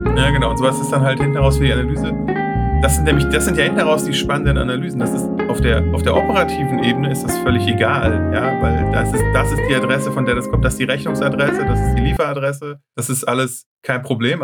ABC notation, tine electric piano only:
X:1
M:4/4
L:1/16
Q:"Swing 16ths" 1/4=79
K:Bbdor
V:1 name="Tine electric piano"
[E,B,CDA]2 z [E,B,CDA]4- [E,B,CDA] z2 [E,A,B,CD]4 z2 | [F,A,CDA]2 z [F,A,CDA]4- [F,A,CDA] z2 [F,A,CDA]4 z2 | [F,B,DEG]2 z [F,B,DEFG]4- [F,B,DEFG] z2 [F,B,DEG]4 [A,CEGc]2- | [A,CEGc]2 z [A,CEGc]4- [A,CEGc] z2 [A,CEGc]4 z2 |]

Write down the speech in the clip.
Ja, genau. Und sowas ist dann halt hinten raus für die Analyse. Das sind nämlich, das sind ja hinten raus die spannenden Analysen. Das ist auf der, auf der operativen Ebene ist das völlig egal, ja, weil das ist, das ist die Adresse, von der das kommt, das ist die Rechnungsadresse, das ist die Lieferadresse, das ist alles kein Problem.